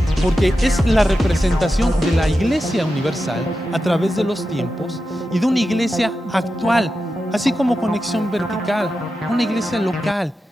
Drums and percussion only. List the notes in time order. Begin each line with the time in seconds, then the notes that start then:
0.07 closed hi-hat, shekere
0.17 snare, open hi-hat, shekere
0.27 closed hi-hat, shekere
0.38 kick, snare, closed hi-hat, shekere
0.48 closed hi-hat, shekere
0.58 open hi-hat, shekere
0.69 closed hi-hat, shekere
0.79 kick, closed hi-hat, shekere
0.89 closed hi-hat, shekere
0.99 open hi-hat, shekere
1.09 closed hi-hat, shekere
1.20 kick, snare, closed hi-hat, shekere
1.30 closed hi-hat, shekere
1.41 open hi-hat, shekere
1.51 closed hi-hat, shekere
1.60 closed hi-hat, shekere
1.71 closed hi-hat, shekere
1.81 open hi-hat, shekere
1.92 open hi-hat, shekere
2.02 snare, closed hi-hat, shekere
2.12 closed hi-hat, shekere
2.22 open hi-hat, shekere
2.33 closed hi-hat, shekere